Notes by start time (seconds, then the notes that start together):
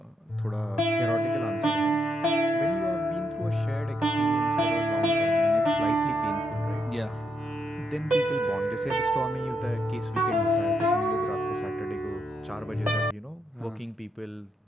0.29 A2
0.78 E4
1.08 D3
1.63 D4
1.86 D3
2.24 E4
2.62 D2
3.40 A2
4.02 D4
4.17 D3
4.58 E4
4.96 D3
5.03 E4
5.65 D4
5.72 D2
6.31 D#4
6.48 A2 D4
6.68 D#4
6.85 D4
7.27 D3
8.04 D3
8.11 B4
8.82 D2
8.90 A4
9.59 A2
10.16 F#4
10.32 E4
10.38 D3
10.80 F4
10.98 F#4
11.15 D3
11.94 D2
12.71 A2
12.86 D5